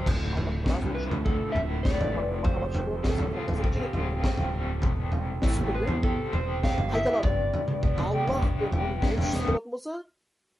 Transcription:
0.06 picked electric bass D1, overdriven electric guitar D2, transistor combo organ F3 D4 E4 A4, kick, floor tom, crash
0.37 floor tom
0.66 picked electric bass C2, overdriven electric guitar D3, kick, snare
0.82 floor tom
0.95 overdriven electric guitar E4, electric slide guitar B4
1.11 picked electric bass D2, floor tom
1.24 overdriven electric guitar A3, electric slide guitar A4, kick
1.52 picked electric bass D1, overdriven electric guitar E4, electric slide guitar E5, floor tom
1.83 overdriven electric guitar A3, electric slide guitar D5, kick, snare
2.00 picked electric bass A1, floor tom
2.14 picked electric bass F1, overdriven electric guitar F2, transistor combo organ C4 G4
2.44 overdriven electric guitar F2, electric slide guitar C5, kick, floor tom
2.75 floor tom
3.03 picked electric bass D1, overdriven electric guitar G3, electric slide guitar A4, kick, snare
3.18 floor tom
3.33 overdriven electric guitar F4
3.48 picked electric bass D1, floor tom
3.63 overdriven electric guitar C4, kick
3.83 electric slide guitar G4
3.93 picked electric bass D1, overdriven electric guitar F4, floor tom
4.23 overdriven electric guitar C4, kick, snare
4.37 picked electric bass D1, floor tom
4.53 overdriven electric guitar G3
4.82 picked electric bass E1, overdriven electric guitar C3, transistor combo organ E3 G4, kick, floor tom
5.12 floor tom
5.42 picked electric bass A1, overdriven electric guitar E4, kick, snare
5.57 floor tom
5.74 electric slide guitar B4, overdriven electric guitar C5
5.87 picked electric bass E2, floor tom
6.03 overdriven electric guitar G4, electric slide guitar A4, kick
6.32 picked electric bass E1, overdriven electric guitar C5, electric slide guitar C5, floor tom
6.63 overdriven electric guitar G4, electric slide guitar F5, kick, snare
6.78 picked electric bass G1, floor tom
6.93 overdriven electric guitar E4, electric slide guitar E5
7.22 picked electric bass G1, overdriven electric guitar G2, transistor combo organ B3 D4 B4, electric slide guitar D5, kick, floor tom
7.54 floor tom
7.68 mid tom
7.83 picked electric bass E1, overdriven electric guitar B3, kick
7.98 floor tom, mid tom
8.13 overdriven electric guitar G4
8.27 picked electric bass E1, floor tom
8.43 overdriven electric guitar D4, kick
8.72 picked electric bass E1, overdriven electric guitar G4, floor tom
9.02 overdriven electric guitar D4, kick, snare
9.17 picked electric bass E1, floor tom
9.32 picked electric bass E1, overdriven electric guitar B3, snare
9.48 picked electric bass D1, floor tom

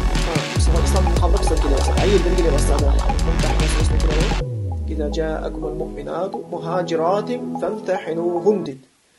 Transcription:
Already playing: detuned saw bass E1, supersaw synth F#4 C#5 A5
0.15 snare, closed hi-hat
0.19 closed hi-hat
0.22 closed hi-hat
0.35 snare, closed hi-hat
0.56 kick, closed hi-hat
0.66 detuned saw bass C#2
0.76 closed hi-hat
0.96 closed hi-hat
1.07 detuned saw bass A1, low woodblock
1.16 wobble bass F#1, kick, closed hi-hat
1.37 closed hi-hat
1.47 kick, low woodblock
1.57 closed hi-hat
1.77 wobble bass C#2, closed hi-hat
1.81 closed hi-hat
1.84 closed hi-hat, low woodblock
1.98 detuned saw bass G#1, snare, closed hi-hat
2.18 detuned saw bass F#1, closed hi-hat
2.38 closed hi-hat
2.49 detuned saw bass F#1
2.58 closed hi-hat
2.69 wobble bass A1
2.79 kick, closed hi-hat
2.99 closed hi-hat
3.09 detuned saw bass E1, kick, low woodblock
3.19 closed hi-hat
3.39 snare, closed hi-hat
3.43 closed hi-hat
3.46 wobble bass G#1, closed hi-hat
3.50 closed hi-hat, low woodblock
3.60 snare, closed hi-hat
3.70 detuned saw bass F#1
3.80 kick, closed hi-hat
3.90 kick
4.00 closed hi-hat
4.11 snare
4.21 snare, closed hi-hat
4.31 wobble bass F#1, snare, low woodblock
4.41 supersaw synth G#3 D#4 B4, synth pluck B4, closed hi-hat, sub drop
4.61 closed hi-hat
4.72 low woodblock
4.81 closed hi-hat
5.02 closed hi-hat
5.05 closed hi-hat
5.08 closed hi-hat, low woodblock
5.22 closed hi-hat
5.42 closed hi-hat
5.62 synth pluck F#4, closed hi-hat
5.83 closed hi-hat
6.03 supersaw synth E3 B3 G#4, closed hi-hat
6.23 closed hi-hat
6.34 low woodblock
6.44 closed hi-hat
6.64 closed hi-hat
6.67 closed hi-hat
6.70 closed hi-hat
6.74 closed hi-hat, low woodblock
6.84 closed hi-hat
7.04 closed hi-hat
7.25 closed hi-hat
7.45 closed hi-hat
7.55 low woodblock
7.65 supersaw synth A3 E4 C#5, synth pluck A4, closed hi-hat
7.85 closed hi-hat
7.96 low woodblock
8.06 closed hi-hat
8.26 closed hi-hat
8.29 closed hi-hat
8.33 closed hi-hat, low woodblock
8.46 closed hi-hat

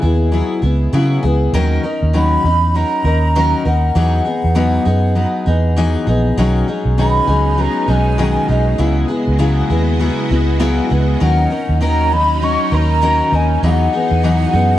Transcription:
0.02 fingered electric bass D#2, steel-string acoustic guitar B3 E4 G#4
0.32 steel-string acoustic guitar F#3 B3 E4 G#4
0.62 fingered electric bass C#2, steel-string acoustic guitar B3 E4 G#4
0.93 steel-string acoustic guitar C#3 F#3 B3 E4 G#4, fingered electric bass C#3
1.23 fingered electric bass C#2, steel-string acoustic guitar B3 E4 G#4
1.53 fingered electric bass D#2, steel-string acoustic guitar D#3 F#3 C#4 D#4 A#4
1.83 steel-string acoustic guitar C#4 D#4 A#4
2.03 fingered electric bass D#2
2.13 steel-string acoustic guitar D#3 F#3 C#4 D#4, flute B5
2.44 fingered electric bass E2, steel-string acoustic guitar C#4 D#4
2.74 steel-string acoustic guitar F#3 C#4 D#4 A#4, flute A#5
3.04 fingered electric bass D#2, steel-string acoustic guitar C#4 D#4 A#4
3.35 steel-string acoustic guitar D#3 F#3 C#4 D#4 A#4
3.65 fingered electric bass D#2, steel-string acoustic guitar C#4 D#4 A#4, flute F#5
3.95 fingered electric bass E2, steel-string acoustic guitar E3 F#3 B3 D#4 G#4
4.25 steel-string acoustic guitar B3 D#4 G#4
4.44 fingered electric bass E2
4.55 steel-string acoustic guitar E3 F#3 B3 D#4 G#4
4.85 fingered electric bass F#2, steel-string acoustic guitar B3 D#4 G#4
5.15 steel-string acoustic guitar F#3 B3 D#4 G#4
5.46 fingered electric bass E2, steel-string acoustic guitar B3 D#4 G#4
5.76 steel-string acoustic guitar E3 F#3 B3 D#4 G#4
6.07 fingered electric bass A#1, steel-string acoustic guitar B3 D#4 G#4
6.36 fingered electric bass B1, steel-string acoustic guitar B2 D#3 F#3 C#4 D#4 G#4, string machine G#3 B3 D#4
6.68 steel-string acoustic guitar F#3 C#4 D#4 G#4
6.85 fingered electric bass B1
6.98 steel-string acoustic guitar B2 D#3 F#3 C#4 D#4 G#4, flute B5
7.27 fingered electric bass C#2, steel-string acoustic guitar F#3 C#4 D#4 G#4
7.57 steel-string acoustic guitar F#3 C#4 D#4 G#4, flute A#5
7.88 fingered electric bass B1, steel-string acoustic guitar F#3 C#4 D#4 G#4, flute G#5
8.18 steel-string acoustic guitar B2 D#3 F#3 C#4 D#4 G#4
8.48 fingered electric bass B1, steel-string acoustic guitar F#3 C#4 D#4 G#4, flute D#5
8.78 fingered electric bass C#2, steel-string acoustic guitar C#3 F#3 B3 E4 G#4, string machine C#3 B3 E4 F#4 D#5
9.08 steel-string acoustic guitar B3 E4 G#4
9.28 fingered electric bass C#2
9.39 steel-string acoustic guitar C#3 F#3 B3 E4 G#4
9.70 fingered electric bass D#2, steel-string acoustic guitar B3 E4 G#4
9.99 steel-string acoustic guitar F#3 B3 E4 G#4
10.30 fingered electric bass C#2, steel-string acoustic guitar B3 E4 G#4
10.59 steel-string acoustic guitar C#3 F#3 B3 E4 G#4
10.90 fingered electric bass C#2, steel-string acoustic guitar B3 E4 G#4
11.20 fingered electric bass D#2, steel-string acoustic guitar D#3 F#3 C#4 D#4 A#4, string machine F#3 C#4 D#4, flute F#5
11.50 steel-string acoustic guitar C#4 D#4 A#4
11.69 fingered electric bass D#2
11.81 steel-string acoustic guitar D#3 F#3 C#4 D#4 A#4, flute A#5
12.12 steel-string acoustic guitar C#4 D#4, flute B5
12.41 steel-string acoustic guitar F#3 C#4 D#4 A#4, flute C#6
12.72 fingered electric bass D#2, steel-string acoustic guitar C#4 D#4 A#4, flute A#5
13.02 steel-string acoustic guitar D#3 F#3 C#4 D#4 A#4
13.32 fingered electric bass D#2, steel-string acoustic guitar C#4 D#4 A#4, flute G#5
13.63 fingered electric bass E2, steel-string acoustic guitar E3 F#3 B3 D#4 G#4, string machine E3 B3 D#4 F#4 G#4, flute F#5
13.93 steel-string acoustic guitar B3 D#4 G#4
14.11 fingered electric bass E2
14.23 steel-string acoustic guitar E3 F#3 B3 D#4 G#4
14.53 fingered electric bass F#2, steel-string acoustic guitar B3 D#4 G#4

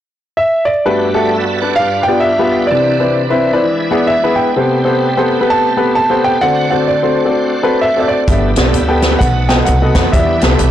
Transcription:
0.37 grand piano E5
0.65 grand piano D5
0.85 upright piano G2 A3 F#4 G4 B4, tonewheel organ G3 B3 F#4 A4
1.14 upright piano A3 F#4 G4 A4, tonewheel organ B4 D5
1.32 upright piano F#4 D5, tonewheel organ E5
1.61 upright piano D4 B4, tonewheel organ D5 F#5
1.76 upright piano G2, tonewheel organ G3 D4 F4 B4, grand piano F5
2.03 grand piano G5
2.08 upright piano B3 F4 G4 D5
2.20 grand piano E5
2.39 upright piano B3 F4 G4 B4
2.67 tonewheel organ E3 C4 D4 A4, upright piano C4 E4 B4, grand piano D5
2.71 upright piano C3 D5
2.76 tonewheel organ B4
3.00 upright piano C4 E4 B4 D5
3.30 upright piano C4 E4 B4 E5
3.53 upright piano C4 E4 B4 D5
3.63 upright piano E3, tonewheel organ G#3 D4 E4 B4
3.91 upright piano B3 E4 G#4 D5
4.07 grand piano E5
4.24 upright piano B3 E4 G#4 B4
4.36 grand piano G5
4.56 tonewheel organ C3 A3 B3 G4 B4, upright piano C3 B3 G4 A4 C5
4.62 tonewheel organ C4
4.85 upright piano B3 G4 A4 C5
5.17 upright piano B3 G4 A4 C5
5.41 upright piano B3 G4 A4 B4
5.50 grand piano A5
5.77 upright piano B3 G4 A4 B4
5.95 grand piano A5
6.09 upright piano B3 G4 A4 C5
6.24 grand piano G5
6.41 upright piano D3 C4 F#4 A4 D5, tonewheel organ A3 D4 F#4 C5, grand piano F#5
6.71 upright piano C4 F#4 A4 D5, grand piano F#5
6.88 grand piano D5
7.03 upright piano C4 F#4 A4 C5
7.25 upright piano C4 F#4 A4 D5
7.63 upright piano C4 F#4 A4 B4
7.81 grand piano E5
7.96 upright piano C4 F#4 A4 D5
8.00 grand piano E5
8.08 grand piano D5
8.27 upright bass G1, upright piano G2 B3 G4 A4 E5, tonewheel organ A3 E4 G4 A#4, kick, closed hi-hat
8.33 tonewheel organ B4
8.56 upright bass B1, upright piano B3 G4 A4 D5, snare, closed hi-hat
8.74 upright bass D2, closed hi-hat
8.88 upright piano B3 G4 A4 G5
9.02 snare, closed hi-hat
9.12 upright piano B3 G4 A4 B4
9.19 upright bass B1, upright piano B2, tonewheel organ A3 D4 F#4 B4, grand piano F#5, kick, closed hi-hat
9.26 tonewheel organ D#4
9.49 upright piano B3 F#4 A4 D#5, grand piano G5, snare, closed hi-hat
9.65 upright bass C2, grand piano F#5, closed hi-hat
9.82 upright piano B3 F#4 A4 D#5
9.95 upright bass F2, kick, snare, closed hi-hat
10.12 upright bass E2, upright piano E3 B3 E4 G4 D5, tonewheel organ G3 D4 E4 A#4, grand piano E5, kick, closed hi-hat
10.19 tonewheel organ B4
10.41 upright bass C2, upright piano B3 E4 G4 A4, snare, closed hi-hat
10.59 upright bass B1, closed hi-hat

